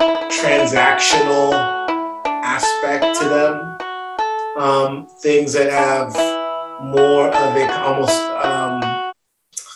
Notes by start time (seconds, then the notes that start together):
Already playing: D3
0.00 E4
0.08 E4
0.15 E4
0.21 E4
0.30 E4
0.38 E4
0.44 E4
0.50 E4
0.58 E4
0.76 F#4
1.10 A2 A4
1.52 F#4
1.88 E4
2.25 D4
2.63 A4
3.02 E4
3.24 F#4
3.80 F#4
4.19 A4
4.96 F#4
5.77 D4
6.15 E3 E4
6.97 F#4
7.32 A2 A4
7.62 A4
7.69 F#4
8.08 E4
8.44 F#4
8.82 F#4